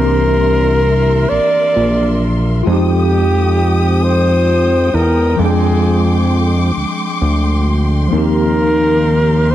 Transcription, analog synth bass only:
Already playing: C2
1.31 A#1
1.76 A#1
2.67 F2
4.94 E2
5.39 F2
6.77 D2
7.21 D2
8.12 D#2

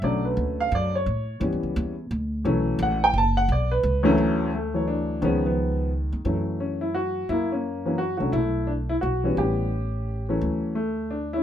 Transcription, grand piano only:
0.03 D3 F#3 A3 C#4 D5
0.25 B4
0.60 F5
0.75 D5
0.95 C#5
1.40 E3 G3 B3 C#4
2.45 E3 F#3 A3 C#4
2.83 F#5
3.04 G5
3.18 A5
3.37 F#5
3.52 D5
3.71 B4
4.03 D2 E3 F#3 A3 C#4
4.54 A3
4.74 E3 F#3 A3 C#5
4.88 D4
5.21 D#3 F3 G#3 B3 C#4
5.46 F3 B3
6.25 E3 F#3 A3 C#4
6.60 C#4
6.81 E4
6.95 F#4
7.29 A#3 E4
7.52 A#3 C#4
7.85 E3 F#3 A#3 C#4
7.98 F#4
8.17 D3 F#3 A3 C#4 F#4
8.32 A3 E4
8.67 D4
8.89 E4
9.01 F#4
9.23 E3 G3 B3 C#4
9.38 C#4 G4
10.29 E3 F#3 A3 C#4
10.75 A3
11.11 D4
11.33 C#4 E4

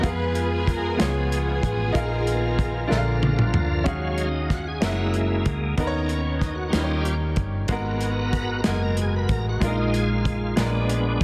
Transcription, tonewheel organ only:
0.06 F3 G#3 B3 G#4
1.95 D#3 F3 F4 A#4
2.91 D3 F3
3.85 F#3 G#3 C#4 F5
4.20 D#4
4.52 F#4
4.67 G#4
4.83 G#3 A#3 E4 F#4
5.17 E4
5.78 C#4 D#4 A#4
6.03 D#4
6.07 C#4
6.39 D#4
6.55 F#4
6.69 G3 C#4 D#4 F4
7.01 G4
7.68 B3 F#4 A#4
8.33 B4
8.49 A#4
8.66 G#4
8.83 A#4
9.02 G#4
9.16 B4
9.31 A#4
9.49 F#4
9.65 G#3 D#4 F4
9.81 D#4
9.97 G#4
10.12 F4
10.57 G#3 B3 D4

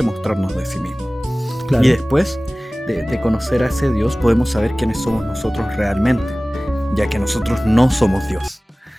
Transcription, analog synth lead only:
0.00 C#5
0.24 E5
0.49 C#5
0.99 B4
1.24 A4
1.49 B4
1.73 C#5
2.72 D5
2.96 E5
3.46 D5
3.72 C#5
4.20 B4
4.58 G#4
4.70 A4
4.95 B4
5.20 E5
5.44 F#5
5.93 E5
6.18 D5
6.67 C#5
7.05 A4
7.17 B4
7.42 E5
7.67 F#5
7.91 G#5
8.40 G#5

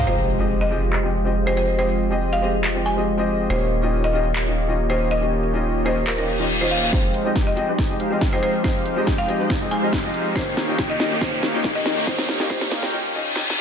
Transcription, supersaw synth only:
0.07 G#3 F4 G4 C5 D#5
3.50 A#3 F4 G4 C#5 D#5
6.93 G#3 D#4 G4 C5 F5
7.25 G#3 D#4 G4 C5 G5
7.68 G#3 D#4 G4 C5 D#5
8.00 G#3 D#4 G4 C5 F5
8.33 G#3 D#4 G4 C5 D#5
8.43 G#3 D#4 G4 C5 F5
8.64 G#3 D#4 G4 C5 F5
8.97 G#3 D#4 G4 C5 G5
9.40 G#3 D#4 G4 C5 D#5
9.71 G#3 D#4 G4 C5 F5
10.04 G#3 D#4 G4 C5 D#5
10.14 G#3 D#4 G4 C5 F5
10.36 A#3 D#4 G4 C#5 F5
10.69 A#3 D#4 G4 C#5 G5
11.11 A#3 D#4 G4 C#5 D#5
11.21 A#3 D#4 G4 C#5 F5
11.54 A#3 D#4 G4 C#5 G5
11.97 A#3 D#4 G4 C#5 D#5
12.07 A#3 D#4 G4 C#5 F5
12.40 A#3 D#4 G4 C#5 G5
12.50 A#3 D#4 G4 C#5 F5
12.83 A#3 D#4 G4 C#5 G5

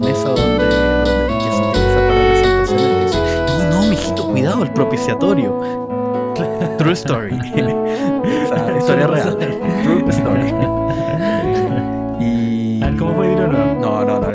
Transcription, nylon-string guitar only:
Already playing: G#2 E4 G#4
0.15 A2
0.38 B2 F#4
1.29 A2
1.52 G#2
1.74 F#2 A4
2.22 C#4
2.68 G#2
2.91 F#2
3.13 E2 G#4
3.60 E4
4.06 F#2
4.29 G#2
4.51 A2 E3 B3 C#4 E4
4.75 B3 C#4 E4
5.21 C#4
5.90 A2
6.14 A3 C#4 F#4
6.60 C#4
7.29 B2
7.52 A3 D#4 F#4
7.99 D#4
8.68 E2
8.92 B3 E4
9.38 E4
9.61 E2 G#3 B3 E4 G#4
9.84 B3 E4 G#4
10.06 A2 E3 B3 C#4 E4
10.30 B3 C#4 E4
10.76 C#4
11.46 A2
11.68 A3 C#4 F#4
12.14 C#4
12.83 D3
13.07 D4 E4
13.53 E4
14.23 E2

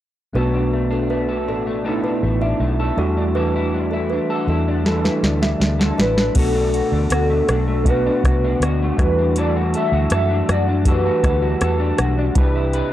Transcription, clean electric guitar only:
0.36 B2 A4
0.54 D4
0.73 A3
0.91 D4
1.10 A3
1.29 A4
1.48 D4
1.67 A3
1.85 B2 A4
2.04 D4
2.23 A3
2.42 D4
2.60 A3
2.80 A4
2.99 E3
3.17 D4
3.36 E3 A4
3.55 E4
3.74 D4
3.93 E4
4.13 D4
4.30 A4
4.49 E4
4.68 D4
4.87 E3 A4
5.04 E4
5.24 D4
5.42 E4
5.60 D4
5.79 A4
5.98 E4
6.17 D4
6.36 B2 F#4
6.55 D4
6.75 F#4
6.93 D4
7.11 F#4
7.30 A3
7.49 D4
7.68 A3
7.87 B2 F#4
8.06 D4
8.25 F#4
8.44 D4
8.63 F#4
8.82 A3
8.99 E3
9.19 D4
9.37 E3 A4
9.56 F#4
9.75 A4
9.93 F#4
10.11 A4
10.31 D4
10.50 F#4
10.69 D4
10.86 E3 A4
11.06 F#4
11.23 A4
11.42 F#4
11.62 A4
11.80 D4
11.99 F#4
12.19 D4
12.37 C3 B4
12.56 E4
12.74 B4

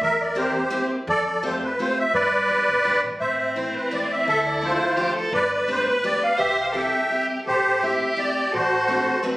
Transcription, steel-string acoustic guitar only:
0.35 A#3 C4 E4 G4
0.70 A#3 C4 E4 G4
1.43 A3 C4 F4 G4
1.79 A3 C4 F4 G4
2.49 G3 B3 D4 G4
2.84 G3 B3 D4 G4
3.56 E3 A3 C4 E4
3.91 E3 A3 C4 E4
4.62 F3 A3 D4 E4
4.97 F3 A3 D4 E4
5.67 A3 B3 D4 G4
6.03 A3 B3 D4 G4
6.74 G3 C4 E4 G4
7.10 G3 C4 E4 G4
7.83 A3 C4 E4 G4
8.16 A3 C4 E4 G4
8.88 A3 C4 D4 F#4
9.23 A3 C4 D4 F#4

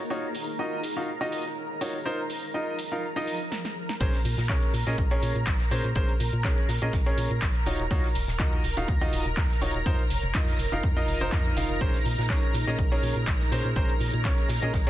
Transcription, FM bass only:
4.01 A#1
4.25 A#2
4.38 A#2
4.49 A#1
4.74 A#2
4.87 A#2
4.98 A#1
5.23 A#2
5.36 A#2
5.47 A#1
5.71 A#2
5.84 A#2
5.96 A#1
6.20 A#2
6.33 A#2
6.44 A#1
6.69 A#2
6.82 A#2
6.93 A#1
7.18 A#2
7.31 A#2
7.42 A#1
7.66 D#1
7.79 D#1
7.91 D#2
8.15 D#1
8.28 D#1
8.40 D#2
8.64 D#1
8.77 D#1
8.88 D#2
9.13 D#1
9.26 D#1
9.37 D#2
9.62 D#1
9.75 D#1
9.86 F2
10.10 F1
10.23 F1
10.35 F2
10.59 F1
10.72 F1
10.84 F2
11.08 F1
11.21 F1
11.32 F2
11.57 F1
11.70 F1
11.81 A#1
12.06 A#2
12.19 A#2
12.30 A#1
12.54 A#2
12.67 A#2
12.79 A#1
13.03 A#2
13.16 A#2
13.27 A#1
13.52 A#2
13.65 A#2
13.76 A#1
14.01 A#2
14.14 A#2
14.25 A#1
14.49 A#2
14.62 A#2
14.74 A#1

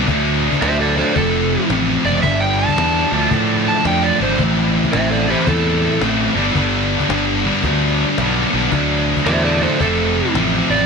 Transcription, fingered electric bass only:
0.08 D2
0.62 D2
1.16 F1
1.70 A1
2.04 F#1
2.23 G1
2.77 E2
3.12 D2
3.31 A2
3.85 F2
4.20 G#1
4.38 A1
4.93 A1
5.47 E2
6.01 A1
6.35 G1
6.55 G1
7.09 G1
7.63 D2
8.18 B1
8.53 B1
8.72 D2
9.26 E2
9.80 F1
10.34 A1
10.70 A1

